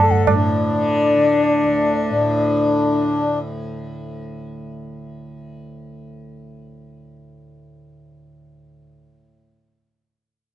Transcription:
Already playing: tanpura D2 A2 D3, bansuri A5
0.03 harmonium A4
0.11 bansuri F#5, tabla ge
0.26 tanpura A2, bansuri D5, tabla na, tabla ge
0.35 harmonium D4
0.73 tanpura D3
1.16 tanpura D3
1.64 tanpura D2
2.11 tanpura A2

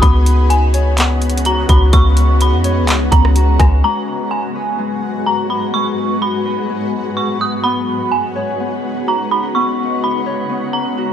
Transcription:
Already playing: ambient pad D#4, harp F#4 B4
0.02 808-style bass C#2, ambient pad C#3 G#3 B3 F#4, harp B3, synth texture C#4 B4 F#5, synth bell B5, kick, closed hi-hat
0.26 closed hi-hat
0.50 synth bell G#5, closed hi-hat
0.74 harp C#5, closed hi-hat
0.98 harp B3, clap, closed hi-hat
1.22 closed hi-hat
1.30 closed hi-hat
1.38 closed hi-hat
1.45 harp F#4, synth bell A#5, closed hi-hat
1.69 808-style bass C#2, harp F#4, synth bell B5, kick, closed hi-hat
1.93 808-style bass C#2, harp B3, ambient pad C#4, synth bell C#6, kick, closed hi-hat
2.17 closed hi-hat
2.41 synth bell B5, closed hi-hat
2.52 808-style bass F2
2.64 harp C#5, closed hi-hat
2.82 808-style bass C#2
2.88 harp B3, clap, closed hi-hat
3.12 808-style bass C#2, synth bell A#5, kick, closed hi-hat
3.25 cross-stick
3.36 harp F#4, closed hi-hat
3.59 808-style bass C#2, harp F#4, synth bell G#5, kick, cross-stick, closed hi-hat
3.84 ambient pad G#2 F#3 G#3 B3 F#4, harp G#3, synth texture B3 G#4 F#5, synth bell A#5
4.31 synth bell G#5
4.55 harp B4
4.79 harp G#3
5.26 harp F#4, synth bell A#5
5.50 harp F#4, synth bell B5
5.74 harp G#3, ambient pad F#4, synth bell C#6
6.22 synth bell B5
6.45 harp B4
6.69 harp G#3
7.17 harp F#4, synth bell C#6
7.41 harp F#4, synth bell D#6
7.64 ambient pad C#3 D#4 F#4, harp B3, synth texture C#4 B4, synth bell B5
8.12 synth bell G#5
8.36 harp C#5
8.60 harp B3
9.08 harp F#4, synth bell A#5
9.31 harp F#4, synth bell B5
9.55 harp B3, synth bell C#6
10.04 synth bell B5
10.26 harp C#5
10.49 harp B3
10.73 synth bell A#5
10.98 harp F#4

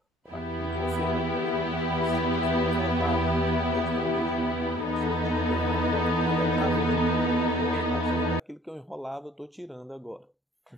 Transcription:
0.30 cello section E2, viola section B3, violin section E4 G4
4.82 cello section E2, viola section B3, violin section D#4 A4

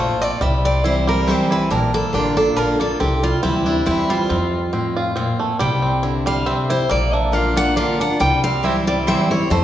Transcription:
Already playing: upright bass A#1, steel-string acoustic guitar A#2 C5, five-string banjo A3 F4
0.21 five-string banjo C4, steel-string acoustic guitar D5
0.41 upright bass C2, steel-string acoustic guitar C3 E5, five-string banjo G3
0.65 five-string banjo C4, steel-string acoustic guitar D5
0.84 steel-string acoustic guitar E3 G3 C4 E4 C5, five-string banjo E4
1.07 five-string banjo G3, steel-string acoustic guitar A#4
1.27 steel-string acoustic guitar E3 G3 C4 E4 C5, five-string banjo C4
1.51 five-string banjo E4, steel-string acoustic guitar B4
1.71 upright bass A#1, steel-string acoustic guitar A#2 A#4, five-string banjo D4
1.94 five-string banjo A#3, steel-string acoustic guitar A4
2.13 upright bass A1, steel-string acoustic guitar D3 A#3 D4 F4 G4, five-string banjo D4
2.36 five-string banjo D4, steel-string acoustic guitar D4 F4 A4
2.56 upright bass A#1, steel-string acoustic guitar D3 A#3 D4 F4 A#4, five-string banjo D4
2.80 five-string banjo A#3, steel-string acoustic guitar D4 F4 A4
3.00 upright bass C2, steel-string acoustic guitar C3 G4, five-string banjo C4
3.23 five-string banjo G3, steel-string acoustic guitar F4
3.43 upright bass D2, steel-string acoustic guitar E3 G3 C4 E4, five-string banjo C4
3.65 steel-string acoustic guitar C4 D4 E4, five-string banjo E4
3.86 upright bass E2, steel-string acoustic guitar E3 G3 C4 E4, five-string banjo C4
4.10 five-string banjo G3, steel-string acoustic guitar F4
4.29 steel-string acoustic guitar F2, upright bass F2, five-string banjo C4
4.73 steel-string acoustic guitar A2, five-string banjo C4
4.97 five-string banjo F4
5.16 steel-string acoustic guitar A#2, five-string banjo C4
5.39 five-string banjo A3
5.59 upright bass C2, steel-string acoustic guitar C3 G5, five-string banjo G3
5.82 five-string banjo C4
6.03 steel-string acoustic guitar D3, five-string banjo E4
6.26 five-string banjo G3, steel-string acoustic guitar F5
6.46 steel-string acoustic guitar C3 E5, five-string banjo C4
6.70 five-string banjo E4, steel-string acoustic guitar C5
6.89 upright bass A#1, steel-string acoustic guitar A#2 D5, five-string banjo A#3
7.13 five-string banjo D4, steel-string acoustic guitar E5
7.32 steel-string acoustic guitar D3 A#3 D4 F4 F5, five-string banjo D4
7.55 five-string banjo A#3, steel-string acoustic guitar D4 F4 F#5
7.76 steel-string acoustic guitar D3 A#3 D4 F4 F5, five-string banjo D4
7.99 five-string banjo D4, steel-string acoustic guitar D4 F4 F#5
8.20 upright bass C2, steel-string acoustic guitar C3 G5, five-string banjo G3
8.44 five-string banjo C4, steel-string acoustic guitar F5
8.63 steel-string acoustic guitar E3 G3 C4 E4 E5, mandolin C4 E4 C5 G5, five-string banjo E4
8.87 five-string banjo G3, steel-string acoustic guitar C4 E4 D5
9.07 steel-string acoustic guitar E3 G3 C4 E4 E5, mandolin C4 E4 C5 G5, five-string banjo C4
9.30 steel-string acoustic guitar C4 E4 C#5, five-string banjo E4
9.50 steel-string acoustic guitar F2 C5, upright bass F2, five-string banjo A3

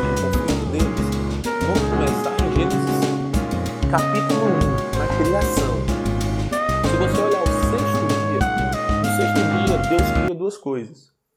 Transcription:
Already playing: grand piano A#2 D#3 G#3 C#4 F#4, muted trumpet B4
0.03 fingered electric bass C#2
0.16 fingered electric bass F#2, hi-hat pedal, ride
0.33 grand piano A#2 D#3 G#3 C#4 G#4, kick, ride, high conga
0.48 fingered electric bass C#2, snare, ride
0.65 fingered electric bass F2, grand piano C#4 F#4
0.78 grand piano A#2 D#3 G#3 C#4 G#4, muted fingered electric bass stroke, kick, hi-hat pedal, ride, low conga
0.97 fingered electric bass C#2, ride, high conga
1.12 ride
1.30 snare
1.42 grand piano C#4 F#4, muted trumpet A#4, snare, hi-hat pedal, ride, high conga
1.61 fingered electric bass F2, snare, ride
1.75 fingered electric bass C#2, grand piano A#2 D#3 G#3 C#4 D#4, snare, ride
1.80 muted trumpet G#4
1.92 grand piano A#2 D#3 G#3 C#4 F#4
2.07 hi-hat pedal, ride, high conga, low conga
2.23 grand piano C#4, ride
2.37 grand piano A#2 D#3 G#3 C#4 F#4, kick, ride
2.44 muted trumpet F#4
2.56 fingered electric bass C#3, kick
2.70 fingered electric bass C#3, hi-hat pedal, ride, low conga
2.87 grand piano A#2 D#3 G#3 C#4 F#4, snare, ride, high conga
3.02 snare, ride
3.19 grand piano C#4 D#4, high conga
3.33 grand piano A#2 D#3 G#3 C#4 F4, muted fingered electric bass stroke, kick, snare, hi-hat pedal, ride, low conga
3.51 fingered electric bass F2, ride, high conga
3.66 muted fingered electric bass stroke, ride
3.83 fingered electric bass C#3, kick
3.97 grand piano C#4 G#4, muted trumpet D#5, snare, hi-hat pedal, ride, high conga
4.15 snare, ride
4.28 grand piano A#2 D#3 G#3 C#4 F4, muted trumpet C#5, snare, ride
4.45 grand piano A#2 D#3 G#3 C#4 F#4
4.60 fingered electric bass G#1, grand piano A#2 D#3 G#3 C#4 F#4, kick, hi-hat pedal, ride, high conga, low conga
4.78 ride
4.93 fingered electric bass G#1, muted trumpet C5, ride
5.09 fingered electric bass G#1, snare
5.24 fingered electric bass C#2, hi-hat pedal, ride
5.41 grand piano A#2 D#3 G#3 C#4 F#4, kick, snare, ride, high conga
5.56 fingered electric bass G#1, snare, ride
5.73 fingered electric bass C2, grand piano C#4 F#4
5.88 grand piano A#2 D#3 G#3 C#4 F4, muted fingered electric bass stroke, kick, snare, hi-hat pedal, ride, low conga
6.04 fingered electric bass G#1, ride, high conga
6.21 ride
6.38 snare
6.51 grand piano C#4 F#4, muted trumpet D#5, hi-hat pedal, ride, high conga
6.68 fingered electric bass C2, snare, ride
6.83 fingered electric bass G#1, grand piano A#2 D#3 G#3 C#4 D#4, muted trumpet C5, snare, ride
6.99 grand piano A#2 D#3 G#3 C#4 D#4
7.14 muted trumpet C#5, hi-hat pedal, ride, high conga, low conga
7.31 ride
7.45 grand piano A#2 D#3 G#3 C#4 D#4, kick, ride
7.63 fingered electric bass G#2, kick
7.78 fingered electric bass G#2, muted trumpet C#5, hi-hat pedal, ride
7.93 grand piano A#2 D#3 G#3 C#4 G#4, snare, ride, high conga
8.09 snare, ride
8.25 grand piano C#4 G#4
8.40 grand piano A#2 D#3 G#3 C#4 G#4, muted trumpet F#5, muted fingered electric bass stroke, kick, hi-hat pedal, ride, low conga
8.57 fingered electric bass C2, ride, high conga
8.72 muted trumpet D#5, muted fingered electric bass stroke, ride
8.89 fingered electric bass G#2, kick, snare
9.04 grand piano C#4 D#4, muted trumpet F5, snare, hi-hat pedal, ride, high conga
9.21 snare, ride
9.34 grand piano A#2 D#3 G#3 C#4 D#4, snare, ride
9.51 grand piano A#2 D#3 G#3 C#4 F#4
9.67 fingered electric bass F#1, muted trumpet F5, hi-hat pedal, ride, high conga, low conga
9.84 grand piano F#4, ride
9.98 fingered electric bass D#2, grand piano A#2 D#3 G#3 C#4 F4, kick, ride
10.15 fingered electric bass D#2, kick

